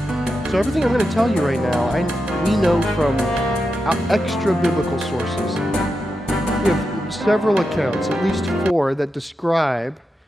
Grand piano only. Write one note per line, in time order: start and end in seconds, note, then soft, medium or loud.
0.09 0.38 B2 medium
0.09 0.39 B3 medium
0.45 0.75 D3 medium
0.45 0.75 D4 medium
0.81 1.11 G3 medium
0.81 1.11 G4 medium
1.18 1.33 C3 medium
1.18 1.33 C4 medium
1.36 1.66 C3 medium
1.36 1.66 C4 medium
1.73 2.03 D#3 medium
1.73 2.03 D#4 medium
2.09 2.24 C4 medium
2.09 2.24 C5 medium
2.27 2.57 F3 medium
2.27 2.57 F4 medium
2.63 2.94 D#3 medium
2.63 2.94 D#4 medium
3.00 3.30 C3 medium
3.00 3.30 C4 medium
3.36 3.66 D#3 medium
3.36 3.67 D#4 medium
3.73 4.03 A#3 medium
3.73 4.03 A#4 medium
4.09 4.24 C3 medium
4.09 4.25 C4 medium
4.28 4.58 C3 medium
4.28 4.58 C4 medium
4.64 4.94 F3 medium
4.64 4.94 F4 medium
5.01 5.16 C4 medium
5.01 5.16 C5 medium
5.19 5.49 A3 medium
5.19 5.49 A4 medium
5.56 5.71 D3 medium
5.56 5.71 D4 medium
5.74 5.85 G3 medium
5.74 5.86 B3 medium
5.74 5.86 D4 medium
6.29 6.40 G3 medium
6.29 6.40 B3 medium
6.29 6.40 D4 medium
6.47 6.59 G3 loud
6.47 6.59 B3 medium
6.47 6.59 D4 medium
6.65 6.77 G3 medium
6.65 6.77 B3 medium
6.65 6.77 D4 medium
7.20 7.50 C3 medium
7.20 7.50 C4 medium
7.20 7.50 C5 medium
7.57 7.87 D#3 medium
7.57 7.87 D#4 medium
7.57 7.87 D#5 medium
7.93 8.08 C4 medium
7.93 8.08 C5 medium
7.93 8.08 C6 medium
8.11 8.41 G3 medium
8.11 8.41 G4 medium
8.11 8.41 G5 medium
8.48 8.71 F3 medium
8.48 8.71 F4 medium
8.48 8.71 F5 medium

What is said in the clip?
So, everything I'm going to tell you right now, I, we know from extra biblical sources. We have several accounts, at least four, that describe